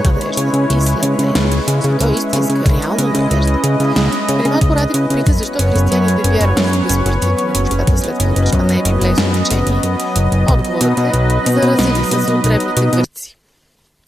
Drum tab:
HH |xxxxxxxxxxxxxxxx|xxxxxxxxxxxxxxxx|xxxxxxxxxxxxxxxx|xxxxxxxxxxxxxxxx|
SD |--------o-------|--------o-------|--------o-------|--------o-------|
BD |o---------------|o-----------o---|o---------------|o---o-----------|

HH |xxxxxxxxxxxxxxxx|
SD |--------o-------|
BD |o---------------|